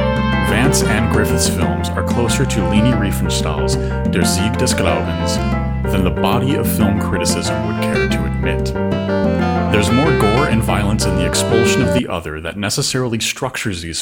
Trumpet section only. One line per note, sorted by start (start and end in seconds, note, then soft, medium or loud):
0.02 0.50 A4 medium
0.02 0.49 C5 loud
0.51 0.66 E4 medium
0.51 0.66 G4 loud
0.68 0.75 F4 medium
0.68 0.75 A4 medium
0.83 0.90 G4 medium
0.83 0.90 A#4 medium
0.99 1.44 A4 medium
0.99 1.44 C5 medium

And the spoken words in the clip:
Vance and Griffith's films are closer to Leni Riefenstahl's Der Sieg des Glaubens than the body of film criticism would care to admit. There's more gore and violence in the expulsion of the other that necessarily structures these